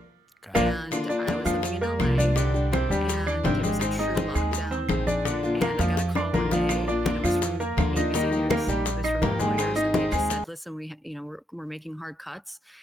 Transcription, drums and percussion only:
0.55 low bongo medium
0.55 high conga medium
0.55 claves medium
0.55 maracas medium
0.92 high bongo medium
0.92 high conga soft
0.92 claves medium
0.92 maracas medium
1.10 high bongo soft
1.10 high conga soft
1.10 maracas soft
1.27 high bongo medium
1.27 high conga medium
1.27 maracas soft
1.46 high bongo soft
1.46 high conga soft
1.46 claves medium
1.46 maracas medium
1.63 high bongo medium
1.63 high conga soft
1.63 maracas medium
1.83 high conga soft
1.83 maracas soft
2.00 high bongo medium
2.00 low bongo medium
2.00 high conga medium
2.00 claves medium
2.00 maracas soft
2.18 high bongo soft
2.18 high conga medium
2.18 maracas medium
2.36 high bongo medium
2.36 high conga soft
2.36 maracas medium
2.54 high bongo soft
2.54 high conga soft
2.54 maracas soft
2.73 high bongo medium
2.73 high conga medium
2.73 claves medium
2.73 maracas soft
2.91 high bongo soft
2.91 high conga soft
2.91 maracas medium
3.09 high bongo medium
3.09 high conga soft
3.09 maracas medium
3.27 high conga soft
3.27 claves medium
3.27 maracas soft
3.45 high bongo medium
3.45 low bongo medium
3.45 high conga medium
3.45 maracas soft
3.63 high bongo soft
3.63 high conga medium
3.63 maracas medium
3.81 high bongo medium
3.81 claves medium
3.81 maracas medium
3.99 high bongo soft
3.99 high conga soft
3.99 maracas soft
4.17 high bongo medium
4.17 high conga medium
4.17 maracas soft
4.35 high bongo soft
4.35 high conga soft
4.35 claves medium
4.35 maracas medium
4.53 high bongo medium
4.53 high conga soft
4.53 maracas medium
4.71 high conga soft
4.71 maracas soft
4.89 high bongo medium
4.89 low bongo medium
4.89 high conga medium
4.89 claves medium
4.89 maracas soft
5.07 high bongo soft
5.07 high conga medium
5.07 maracas medium
5.25 high bongo medium
5.25 high conga soft
5.25 maracas medium
5.43 high bongo soft
5.43 high conga soft
5.43 maracas soft
5.61 high bongo medium
5.61 high conga medium
5.61 claves medium
5.61 maracas soft
5.79 high bongo medium
5.79 high conga soft
5.79 maracas medium
5.97 high bongo medium
5.97 high conga soft
5.97 maracas medium
6.15 low bongo medium
6.15 high conga soft
6.15 claves medium
6.15 maracas soft
6.34 high conga medium
6.34 maracas soft
6.51 low bongo medium
6.51 high conga medium
6.51 maracas medium
6.69 high bongo medium
6.69 high conga soft
6.69 claves medium
6.69 maracas medium
6.87 high bongo soft
6.87 high conga soft
6.87 maracas soft
7.06 high bongo medium
7.06 high conga medium
7.06 maracas soft
7.24 high bongo soft
7.24 high conga soft
7.24 claves medium
7.24 maracas medium
7.42 high bongo medium
7.42 high conga soft
7.42 maracas medium
7.60 high conga soft
7.60 maracas soft
7.78 high bongo medium
7.78 low bongo medium
7.78 high conga medium
7.78 claves medium
7.78 maracas soft
7.96 high bongo soft
7.96 high conga medium
7.96 maracas medium
8.14 high bongo medium
8.14 high conga soft
8.14 maracas medium
8.32 high bongo soft
8.32 high conga soft
8.32 maracas soft
8.50 high bongo medium
8.50 high conga loud
8.50 claves medium
8.50 maracas soft
8.68 high bongo soft
8.68 high conga soft
8.68 maracas medium
8.86 high bongo medium
8.86 high conga soft
8.86 maracas medium
9.04 high conga soft
9.04 claves medium
9.04 maracas soft
9.22 high bongo medium
9.22 low bongo medium
9.22 high conga medium
9.22 maracas soft
9.40 high bongo soft
9.40 high conga medium
9.40 maracas medium
9.58 high bongo medium
9.58 high conga soft
9.58 claves medium
9.58 maracas medium
9.76 high bongo soft
9.76 high conga soft
9.76 maracas soft
9.94 high bongo medium
9.94 high conga loud
9.94 maracas soft
10.12 high bongo soft
10.12 high conga soft
10.12 claves medium
10.12 maracas medium
10.30 high bongo medium
10.30 high conga soft
10.30 maracas medium

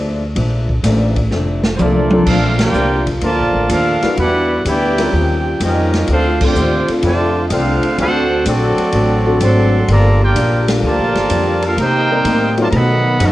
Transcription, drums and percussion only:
0.36 kick soft
0.36 ride medium
0.69 kick medium
0.84 snare soft
0.84 hi-hat pedal medium
0.84 ride medium
1.16 kick medium
1.16 ride medium
1.31 snare medium
1.64 snare medium
1.79 hi-hat pedal medium
1.79 high tom medium
2.11 high tom loud
2.27 kick medium
2.27 crash medium
2.59 snare medium
2.59 ride medium
2.74 hi-hat pedal medium
3.07 kick medium
3.07 ride medium
3.21 kick soft
3.21 ride medium
3.69 kick soft
3.69 hi-hat pedal medium
3.69 ride medium
4.02 snare soft
4.02 ride medium
4.17 kick soft
4.17 ride medium
4.65 kick soft
4.65 hi-hat pedal medium
4.65 ride medium
4.98 snare soft
4.98 ride medium
5.13 kick soft
5.61 kick soft
5.61 hi-hat pedal medium
5.61 ride medium
5.94 snare medium
5.94 ride medium
6.08 kick soft
6.08 ride medium
6.41 kick loud
6.41 crash medium
6.55 hi-hat pedal medium
6.88 ride medium
7.03 kick soft
7.03 ride medium
7.50 kick soft
7.50 hi-hat pedal medium
7.50 ride medium
7.83 ride medium
7.98 kick soft
7.98 ride medium
8.45 kick soft
8.45 hi-hat pedal medium
8.45 ride medium
8.78 ride medium
8.92 kick soft
8.92 ride medium
9.41 kick soft
9.41 hi-hat pedal medium
9.41 ride medium
9.88 kick soft
9.88 ride medium
10.36 kick soft
10.36 hi-hat pedal medium
10.36 ride medium
10.68 snare medium
10.68 ride medium
10.83 kick soft
11.15 snare medium
11.15 ride medium
11.30 kick soft
11.30 hi-hat pedal medium
11.30 ride medium
11.62 ride medium
11.78 kick soft
11.78 ride medium
12.25 kick soft
12.25 hi-hat pedal medium
12.25 ride medium
12.58 ride medium
12.73 kick soft
12.73 ride medium
13.20 kick soft
13.20 hi-hat pedal medium
13.20 ride medium

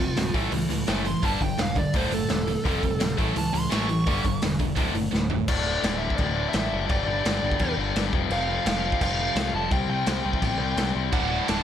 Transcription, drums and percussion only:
0.17 snare loud
0.17 open hi-hat medium
0.34 kick loud
0.34 open hi-hat medium
0.52 open hi-hat medium
0.70 open hi-hat medium
0.87 snare loud
0.87 open hi-hat medium
1.05 open hi-hat medium
1.23 kick loud
1.23 open hi-hat medium
1.41 kick medium
1.41 open hi-hat medium
1.58 snare loud
1.58 open hi-hat medium
1.75 kick medium
1.75 open hi-hat medium
1.93 kick loud
1.93 open hi-hat medium
2.12 open hi-hat medium
2.29 snare loud
2.29 open hi-hat medium
2.47 open hi-hat medium
2.65 kick loud
2.65 open hi-hat medium
2.83 kick medium
2.83 open hi-hat medium
3.00 snare loud
3.00 open hi-hat medium
3.18 kick loud
3.18 open hi-hat medium
3.36 open hi-hat medium
3.54 open hi-hat medium
3.71 snare loud
3.71 open hi-hat medium
3.89 open hi-hat medium
4.07 kick loud
4.07 open hi-hat medium
4.25 kick medium
4.25 open hi-hat medium
4.42 snare loud
4.42 open hi-hat medium
4.59 kick medium
4.59 open hi-hat medium
4.76 kick loud
4.76 open hi-hat medium
4.95 open hi-hat medium
5.14 snare medium
5.30 floor tom medium
5.48 kick loud
5.48 crash loud
5.48 crash medium
5.83 snare loud
5.83 crash medium
6.10 kick medium
6.18 kick loud
6.18 crash medium
6.53 snare loud
6.53 crash medium
6.89 kick loud
6.89 crash medium
7.25 snare loud
7.25 crash medium
7.52 kick medium
7.59 kick loud
7.59 crash medium
7.96 snare loud
7.96 crash medium
8.13 kick loud
8.30 crash medium
8.66 snare loud
8.66 crash medium
8.92 kick loud
9.01 kick loud
9.01 crash medium
9.36 snare loud
9.36 crash medium
9.71 kick loud
9.71 crash medium
10.06 snare loud
10.06 crash medium
10.33 kick medium
10.42 kick loud
10.42 crash medium
10.77 snare loud
10.77 crash medium
11.12 kick loud
11.12 crash medium
11.48 snare loud
11.48 crash medium

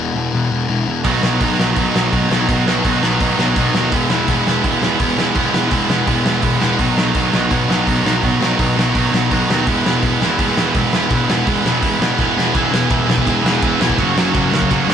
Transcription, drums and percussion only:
1.04 kick loud
1.04 open hi-hat soft
1.23 snare loud
1.41 kick loud
1.41 open hi-hat soft
1.60 snare medium
1.76 kick loud
1.76 open hi-hat soft
1.96 snare loud
2.13 kick loud
2.13 open hi-hat soft
2.32 snare loud
2.49 kick loud
2.49 open hi-hat medium
2.68 snare loud
2.85 kick loud
2.85 open hi-hat medium
3.03 snare loud
3.20 kick loud
3.20 open hi-hat medium
3.39 snare loud
3.56 kick loud
3.56 open hi-hat medium
3.75 snare loud
3.92 kick loud
3.92 open hi-hat medium
4.10 snare loud
4.28 kick loud
4.28 open hi-hat medium
4.47 snare medium
4.64 kick loud
4.64 open hi-hat soft
4.83 snare loud
4.99 kick loud
4.99 open hi-hat medium
5.19 snare loud
5.35 kick loud
5.35 open hi-hat medium
5.54 snare loud
5.71 kick loud
5.71 open hi-hat medium
5.90 snare loud
6.07 kick loud
6.07 open hi-hat medium
6.26 snare loud
6.42 kick loud
6.42 open hi-hat medium
6.62 snare loud
6.79 kick loud
6.79 open hi-hat medium
6.98 snare loud
7.14 kick loud
7.14 open hi-hat medium
7.34 snare loud
7.51 kick loud
7.51 open hi-hat soft
7.71 snare loud
7.87 kick loud
7.87 open hi-hat medium
8.06 snare loud
8.23 kick medium
8.23 open hi-hat soft
8.43 snare loud
8.59 kick loud
8.59 open hi-hat medium
8.79 snare loud
8.95 kick loud
8.95 open hi-hat soft
9.14 snare loud
9.31 kick loud
9.31 open hi-hat medium
9.50 snare loud
9.67 kick loud
9.67 open hi-hat medium
9.86 snare loud
10.03 kick loud
10.03 open hi-hat medium
10.22 snare loud
10.39 kick loud
10.39 open hi-hat medium
10.57 snare loud
10.74 kick loud
10.74 open hi-hat soft
10.93 snare loud
11.10 kick loud
11.10 open hi-hat soft
11.30 snare loud
11.47 kick loud
11.47 open hi-hat soft
11.66 snare loud
11.82 kick loud
11.82 open hi-hat soft
12.02 snare loud
12.19 kick loud
12.19 snare medium
12.38 snare medium
12.55 kick loud
12.55 ride medium
12.74 snare loud
12.90 kick loud
12.90 ride medium
13.10 snare loud
13.18 kick medium
13.27 kick medium
13.27 ride medium
13.46 snare loud
13.62 kick loud
13.62 ride medium
13.81 snare loud
13.90 kick medium
13.98 kick medium
13.98 ride medium
14.18 snare loud
14.34 kick loud
14.34 ride medium
14.54 snare loud
14.62 kick medium
14.71 kick medium
14.71 ride medium
14.90 snare loud

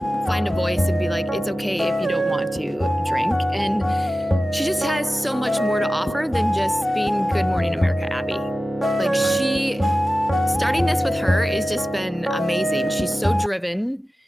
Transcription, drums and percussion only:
0.01 tabla ke soft
0.14 tabla te medium
0.27 tabla na medium
0.27 tabla ge medium
0.53 tabla ge medium
0.78 tabla tin medium
0.78 tabla ge medium
1.29 tabla na medium
1.79 tabla na medium
2.30 tabla te medium
2.42 tabla te soft
2.56 tabla ke soft
2.68 tabla te soft
2.80 tabla tin medium
2.80 tabla ge medium
3.31 tabla na medium
3.31 tabla ge medium
3.81 tabla na medium
3.81 tabla ge medium
4.06 tabla te soft
4.31 tabla tin medium
4.31 tabla ge medium
4.81 tabla na medium
5.32 tabla na medium
5.57 tabla na medium
5.82 tabla te medium
5.95 tabla te soft
6.07 tabla ke soft
6.20 tabla te medium
6.33 tabla tin medium
6.33 tabla ge medium
6.82 tabla te medium
6.94 tabla te soft
7.07 tabla ke soft
7.19 tabla te medium
7.31 tabla na medium
7.31 tabla ge medium
7.57 tabla ge soft
7.81 tabla tin medium
7.81 tabla ge medium
8.31 tabla na medium
8.81 tabla na medium
9.06 tabla na medium
9.30 tabla te medium
9.43 tabla te medium
9.55 tabla ke medium
9.68 tabla te medium
9.80 tabla tin medium
9.80 tabla ge medium
10.29 tabla na medium
10.29 tabla ge medium
10.55 tabla ge soft
10.79 tabla tin medium
10.79 tabla ge medium
11.28 tabla tin loud
11.28 tabla ge medium
11.78 tabla na medium
12.26 tabla na medium
12.75 tabla te medium
12.87 tabla te medium
12.99 tabla ke medium
13.12 tabla te medium
13.25 tabla tin medium
13.25 tabla ge medium

